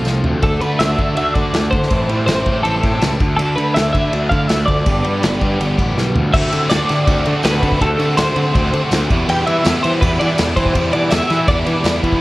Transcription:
Already playing: F2 C3 F3 A3 C4 F4 A4
0.05 C2 F3, snare, tambourine
0.24 D2 A3, floor tom
0.42 D2 D3 A3 D4 F#4 A4, kick, ride
0.61 D3 A3 B4, ride
0.79 D2 D4 E5, snare, ride
0.98 D3 F#4, kick, ride
1.16 D2 D4 E5, ride
1.34 D3 F#4 D5, kick, ride
1.53 D2 A3, snare, ride
1.71 D3 E3 C5, kick, ride
1.82 snare
1.90 A1 A2 E3 A3 C4 E4, kick, ride
2.09 A2 G3, ride
2.26 A1 C4 C5, snare, ride
2.46 A2 G4, kick, ride
2.63 A1 C4 A4, ride
2.83 A2 G4, kick, ride
3.01 C#2 G3, snare, ride
3.20 D2 D3 A3 D4, kick, ride
3.37 D2 D3 A4, ride
3.56 D3 A3 B4, ride
3.74 D2 D4 E5, snare, ride
3.93 D3 E4 E5, kick, ride
4.13 D2 D4, ride
4.29 D3 E4 F5, kick, ride
4.48 D2 A3 E5, snare, ride
4.66 D2 F3 D5, kick, ride
4.85 G1 G2 D3 F3 G3 B3 G4, kick, ride
5.04 G2 G3, ride
5.22 G1 B3, snare, ride
5.41 G2 G4, kick, ride
5.59 G1 B3, ride
5.77 A1 G4, kick, ride
5.96 B1 G3, snare
6.14 D2 F3, floor tom
6.32 D2 D3 A3 C4 E4 F#4 G4 D5 E5 A5, kick, crash
6.51 D3 A3 C4 F#4, ride
6.69 D2 D3 A3 C4 D4 F#4 D5, snare, ride, tambourine
6.88 D3 A3 C4 F#4, snare, ride
7.06 D2 D3 A3 C4 F#4, kick, ride
7.24 D3 A3 C4 F#4, ride
7.43 D2 D3 A3 B3 C4 F#4 B4, snare, ride, tambourine
7.62 D3 A3 C4 F#4, kick, ride
7.72 kick
7.81 D2 D3 A3 C4 F#4 A4, kick, ride
7.99 D3 A3 C4 F#4, ride
8.17 D2 D3 A3 C4 F#4 C5, snare, ride, tambourine
8.36 D3 A3 C4 F#4, ride
8.54 D2 D3 A3 C4 F#4, kick, ride
8.73 D3 A3 C4 F#4, ride
8.91 D2 D3 A3 C4 F#4, snare, ride, tambourine
9.10 E2 B2 E3 G3 B3 E4 E5 D6, kick, ride
9.29 E2 B2 E3 G3 B3 E4 G4 G5, ride
9.47 E2 B2 E3 G3 B3 E4 E5, ride
9.65 E2 B2 E3 G3 B3 E4, snare, ride, tambourine
9.83 E2 B2 E3 G3 B3 C4 E4 C5, ride
10.01 E2 B2 E3 G3 B3 E4 B4, kick, ride
10.19 E2 B2 E3 G3 B3 D4 E4 D5, ride
10.38 E2 B2 E3 G3 B3 E4, snare, ride, tambourine
10.56 E2 B2 E3 G3 B3 C4 E4 C5, kick, ride
10.66 kick
10.75 E2 B2 E3 G3 B3 E4, kick, ride
10.92 E2 B2 E3 G3 B3 D4 E4 D5, ride
11.11 E2 B2 E3 G3 B3 E4 E5, snare, ride, tambourine
11.30 E2 B2 E3 G3 B3 E4, snare, ride
11.47 E2 B2 E3 G3 B3 D4 E4 D5, kick, ride
11.66 E2 B2 E3 G3 B3 E4, ride
11.84 E2 B2 E3 G3 B3 E4, snare, ride, tambourine
12.02 E2 B2 E3 G3 B3 E4, kick, ride
12.12 kick

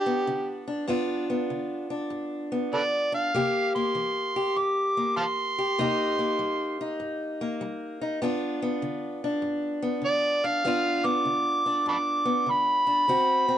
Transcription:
Already playing: G2 D4 F4 G4
0.06 B3
0.27 D3
0.68 D4
0.88 G2 B3 D4 F4
1.30 B3
1.50 D3
1.90 D4
2.10 G2
2.52 B3
2.73 D3 A4 B4 D5
3.12 D4 F5
3.34 C3 A#3 G4
3.75 A#3 C6
3.95 E3
4.36 G4
4.57 G2 D6
4.97 A#3
5.17 E3 F5 A5 C6
5.58 G4
5.78 C3 A#3 D#4 G4
6.19 A#3
6.39 G3
6.81 D#4
7.00 G2
7.41 A#3
7.61 G3
8.01 D#4
8.22 G2 B3 D4 F4
8.62 B3
8.82 D3
9.24 D4
9.42 G2
9.82 B3
10.02 D3 D5
10.44 D4 F5
10.64 G2 B3 D4 F4
11.04 B3 D6
11.25 D3
11.66 D4
11.86 G2 A5 B5 D6
12.25 B3
12.46 D3 B5
12.87 D4
13.08 D3 C4 F#4
13.48 C4

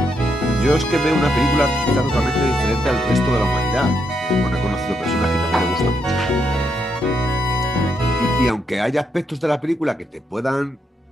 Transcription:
Already playing: F#1 B3 D#4 F#4 F#5
0.07 D#5
0.12 B1 D4 A5
0.16 G#3 E4 G#4 E5 G#5
0.39 B1 B2 D3 G#3 B3 D4 E4
0.67 F#5
0.89 B1 B4 F5 G#5
1.12 C#2 C#3 F3 G#3 B3 C#4 F4 G#4 B5
1.85 G#1 C#3 E3 A3 B3 C#4 F4 F#4 F5
2.09 C#2 A3 E4 F#4 A4 F#5 A5
2.34 C#2 C#3 E3 A3 C#4 E4 F#4
2.59 E5
2.84 F#4 B4 D#5
3.06 B1 B2 F#3 B3 D#4 F#4 B5
3.58 G#5
3.71 F#5
3.81 F#1 B2 F#3 B3 D#4 F#4
3.95 A5
4.09 D#5 F#5 B5
4.29 B1 B2 F#3 B3 D#4 F#4
4.55 B4 D#5 F#5
4.80 D2
5.02 E2 B2 E3 G#3 B3 E4 G#4 B4 E5 G#5 B5
5.52 F#5
5.78 B1 C#3 E3 A#3 B3 C#4 E4 F#4 G#4 E5
6.02 F#1 A#3 E4 F#4 A#4 C#5 F#5 A#5
6.28 C#2 C#3 E3 A#3 C#4 E4 F#4
6.52 A#4 C#5 E5
6.77 A1
6.95 C#6
7.01 B1 B2 D#3 B3 C#4 D#4 F#4 D#5 B5
7.27 C#5
7.49 B4
7.63 C#5
7.73 F#1 B2 E3 G#3 B3 C#4 D#4 E4
7.84 D#5
7.98 B1 G#3 B3 E4 G#4 B4 E5 B5
8.22 B1 B2 E3 G#3 B3 E4

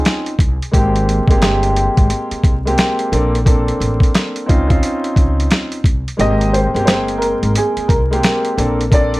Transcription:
Already playing: C4 C#4 D#4 F4 G#4
0.05 snare, closed hi-hat
0.26 closed hi-hat
0.39 C2, kick, closed hi-hat
0.62 closed hi-hat
0.71 G#1 G#3 A#3 C4 G4, kick, closed hi-hat
0.96 closed hi-hat
1.09 closed hi-hat
1.27 G1 G#3 A#3 C4 G4, kick, closed hi-hat
1.41 G#3 A#3 C4 G4, snare, closed hi-hat
1.63 closed hi-hat
1.77 closed hi-hat
1.97 G#1, kick, closed hi-hat
2.10 closed hi-hat
2.31 muted upright bass stroke, closed hi-hat
2.44 C2, kick, closed hi-hat
2.65 G#3 A#3 C4 G4, closed hi-hat
2.78 snare, closed hi-hat
2.99 closed hi-hat
3.12 A#1 A#3 C4 D4 A4, closed hi-hat
3.35 closed hi-hat
3.45 A#3 C4 D4 A4, kick, closed hi-hat
3.68 closed hi-hat
3.80 A1, closed hi-hat
4.00 kick, closed hi-hat
4.15 snare, closed hi-hat
4.36 closed hi-hat
4.46 C#2 C4 C#4 D#4 F4, kick, closed hi-hat
4.68 C4 C#4 D#4 F4, kick, closed hi-hat
4.83 closed hi-hat
5.04 closed hi-hat
5.16 C#2, kick, closed hi-hat
5.40 closed hi-hat
5.51 snare, closed hi-hat
5.72 closed hi-hat
5.84 C2, kick, closed hi-hat
6.08 closed hi-hat
6.17 G#1 G#3 A#3 C4 G4 D#5, closed hi-hat
6.41 closed hi-hat
6.53 C5, closed hi-hat
6.74 G1 G#3 A#3 C4 G4, closed hi-hat
6.86 G#3 A#3 C4 C5 G5, snare, closed hi-hat
7.08 closed hi-hat
7.18 A#4, closed hi-hat
7.43 G#1, closed hi-hat
7.55 G#4, closed hi-hat
7.77 muted upright bass stroke, closed hi-hat
7.88 C2 A#4, kick, closed hi-hat
8.11 G#3 A#3 C4 G4, closed hi-hat
8.23 snare, closed hi-hat
8.45 closed hi-hat
8.57 A#1 A#3 C4 D4 A4, closed hi-hat
8.81 closed hi-hat
8.90 A#3 C4 D4 A4 D5, kick, closed hi-hat
9.14 closed hi-hat

